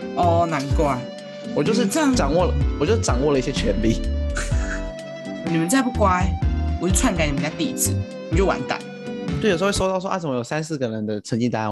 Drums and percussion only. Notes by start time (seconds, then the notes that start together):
0.01 closed hi-hat
0.23 closed hi-hat
0.49 closed hi-hat
0.71 kick, closed hi-hat
0.97 closed hi-hat
1.18 closed hi-hat
1.44 closed hi-hat
1.66 snare, closed hi-hat
1.92 closed hi-hat
2.14 snare, closed hi-hat
2.39 closed hi-hat
2.61 kick, closed hi-hat
2.87 closed hi-hat
3.09 kick, closed hi-hat
3.35 closed hi-hat
3.56 snare, closed hi-hat
3.82 closed hi-hat
4.04 closed hi-hat
4.30 closed hi-hat
4.52 kick, closed hi-hat
4.78 closed hi-hat
4.99 closed hi-hat
5.25 closed hi-hat
5.47 snare, closed hi-hat
5.73 closed hi-hat
5.95 closed hi-hat
6.21 kick, closed hi-hat
6.42 kick, closed hi-hat
6.68 snare, closed hi-hat
6.90 kick, closed hi-hat
7.16 closed hi-hat
7.38 snare, closed hi-hat
7.63 closed hi-hat
7.85 closed hi-hat
8.11 closed hi-hat
8.33 kick, closed hi-hat
8.59 closed hi-hat
8.81 closed hi-hat
9.07 closed hi-hat
9.28 snare, closed hi-hat
9.54 closed hi-hat
9.76 snare, closed hi-hat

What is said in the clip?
哦，难怪，我就是这样掌握了，我就掌握了一些权利。你们再不乖，我就篡改你们家地址，你就完蛋。就有时候会收到说啊，怎么有三四个人的成绩单？